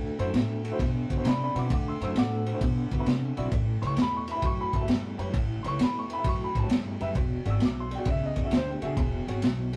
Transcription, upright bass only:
Already playing: D2
0.19 F#2
0.34 A2
0.79 B2
1.10 D3
1.24 C3
1.55 B2
1.70 D2
2.01 F#2
2.16 A2
2.61 B2
2.92 D3
3.06 C3
3.37 B1
3.52 A1
3.82 C#2
3.97 E2
4.42 F#2
4.73 A2
4.88 G2
5.18 F#2
5.34 A1
5.64 C#2
5.79 E2
6.24 F#2
6.55 A2
6.70 G2
7.01 F#2
7.15 E1
7.46 G#1
7.60 B1
8.06 C#2
8.36 E2
8.51 D2
8.82 C#2
8.97 E1
9.27 G#1
9.43 B1

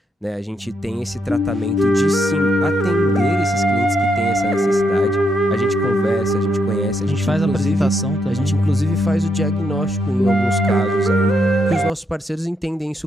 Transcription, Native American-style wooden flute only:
1.78 G4
2.13 A#4
2.81 G4
3.09 G4
3.16 F5 G5
4.53 G4
10.27 F5
10.69 G4
11.06 A#4
11.30 C5
11.72 F5 G5

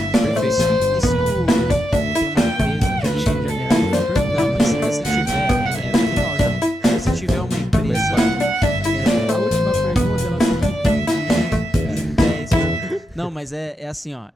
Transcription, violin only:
Already playing: E5
0.14 D5
0.36 C5
1.03 B4
1.47 B4
1.71 D5
1.92 E5
2.38 G5
2.82 G5
3.04 B4
3.49 A4
3.93 C5
4.16 D5
4.62 D5
5.06 F#5
5.28 G5
5.66 F#5
5.74 E5
7.94 G5
8.16 F#5
8.39 F#5
8.62 E5
8.83 E5
9.07 D5
9.29 C5
9.96 B4
10.41 B4
10.64 D5
10.87 E5
11.08 E5
12.19 E5
12.52 E5

